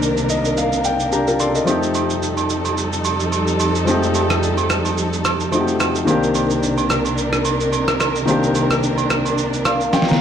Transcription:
Already playing: C2 C3 D#3 A#3 C4 D4 A#4
0.02 shaker
0.17 shaker
0.29 D#5, shaker
0.45 shaker
0.57 F5, shaker
0.73 shaker
0.84 G5, shaker
1.00 shaker
1.12 D4 G4 A#5, shaker
1.27 F4 A#4, shaker
1.40 A4 D5 C6, shaker
1.55 A#4 D#5, shaker
1.65 F2 F3 G3 A3 C4 D#4 A4, high agogo, shaker
1.70 G4
1.83 shaker
1.94 high agogo, shaker
2.10 shaker
2.23 shaker
2.37 high agogo, shaker
2.50 shaker
2.65 high agogo, shaker
2.78 shaker
2.93 shaker
3.04 high agogo, shaker
3.20 shaker
3.32 high agogo, shaker
3.48 shaker
3.60 high agogo, shaker
3.75 shaker
3.85 F3 G#3 C4 D#4, high agogo, shaker
3.90 A3 G4
4.03 shaker
4.14 high agogo, shaker
4.30 cross-stick, shaker
4.43 shaker
4.57 high agogo, shaker
4.70 cross-stick, shaker
4.85 high agogo, shaker
4.98 shaker
5.13 shaker
5.25 cross-stick, high agogo, shaker
5.40 shaker
5.52 F3 A3 C4 D#4 F#4, high agogo, shaker
5.61 G4
5.68 shaker
5.80 cross-stick, high agogo, shaker
5.95 shaker
6.05 C2 C3 D#3 A#3 C4 D4 A#4, high agogo, shaker
6.10 G4
6.23 shaker
6.35 high agogo, shaker
6.50 shaker
6.63 shaker
6.78 high agogo, shaker
6.90 cross-stick, shaker
7.05 high agogo, shaker
7.18 shaker
7.33 cross-stick, shaker
7.45 high agogo, shaker
7.60 shaker
7.73 high agogo, shaker
7.88 cross-stick, shaker
8.00 cross-stick, high agogo, shaker
8.15 shaker
8.26 D#3 A#3 C4 D4, high agogo, shaker
8.31 G4
8.43 shaker
8.55 high agogo, shaker
8.71 cross-stick, shaker
8.83 shaker
8.98 high agogo, shaker
9.10 cross-stick, shaker
9.25 high agogo, shaker
9.38 shaker
9.53 shaker
9.65 F5, cross-stick, high agogo, shaker
9.81 shaker
9.93 G5, snare, high agogo, shaker
10.02 snare
10.08 A#5, snare, shaker

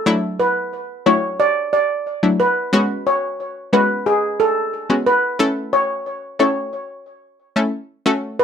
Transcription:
0.06 F#3 A3 D4 E4
0.40 B4
1.06 F#3 A3 D4 E4 C#5
1.40 D5
1.73 D5
2.23 F#3 A3 D4 E4
2.40 B4
2.73 G#3 B3 C#4 F#4
3.07 C#5
3.73 G#3 B3 C#4 F#4 B4
4.06 G#4
4.40 A4
4.90 G#3 B3 C#4 F#4
5.06 B4
5.39 A3 C#4 E4 A4
5.73 C#5
6.39 A3 C#4 E4 A4 C#5
7.56 A3 C#4 E4 A4
8.06 A3 C#4 F#4 A4
8.39 B4

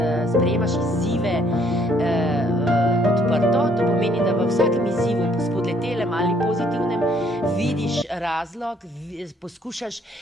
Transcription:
Already playing: A#2 F3 D4 A#4 D5 F5 G5
0.16 F3
0.34 F2 C5
0.54 F3
0.74 D4
0.92 F3
1.12 A#2
1.32 F3
1.52 A#2
1.71 F3
1.89 D4 A4
2.10 F3
2.29 A#2
2.48 F3
2.67 A#2 F5
2.85 F3
3.04 G3 D#5
3.24 A#3
3.42 F4 D5
3.63 A#3
3.79 F3 A#4
4.00 A4
4.19 G3 D5
4.40 A#3
4.59 F4 C5
4.79 A#3
4.98 A#2 A#4
5.19 F3
5.38 D4
5.58 F4
5.79 A#4
5.99 F4
6.19 F3 A5
6.40 A4 G5
6.59 D4 F5
6.79 F4
7.01 A4 D5
7.21 F4
7.42 G2 D5
7.63 D3
7.83 A#3
7.97 D5

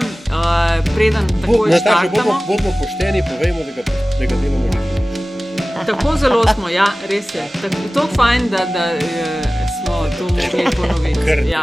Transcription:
Already playing: F#3 B3 D4 A4
0.01 snare, open hi-hat
0.26 F#1, ride
0.43 ride
0.68 ride
0.85 D2 F#3 B3 D4 A4, snare, ride
1.12 snare
1.26 F#1 F#3 C#4, kick, ride
1.31 E4 A4
1.54 ride
1.72 F#5, ride
2.15 snare, open hi-hat
2.40 ride
2.58 E1, snare, open hi-hat
2.83 ride
3.01 C#2 E5, ride
3.26 snare
3.44 kick, ride
3.86 F#1 C#5, snare, ride
4.12 ride
4.28 F#3 C#4 E4 A4, ride
4.68 F#3 C#4, kick, ride
4.73 F#1 E4 A4 C#5
4.97 kick
5.15 ride
5.40 ride
5.58 E5, snare, ride
6.01 E1, ride
6.43 kick, ride
6.86 ride
7.11 ride
7.29 ride
7.54 snare
7.70 F#3 C#4 E4 A4, snare, ride
7.97 snare
8.11 B1 F#3 B3, kick, ride
8.16 D4 A4
8.39 ride
8.58 F#5, ride
9.00 snare, open hi-hat
9.25 ride
9.43 A1, ride
9.68 ride
9.86 F#1 D5, ride
10.12 snare
10.29 kick, ride
10.53 B4
10.72 B1, snare, ride
10.97 ride
11.13 F#3 B3 D4 A4, ride

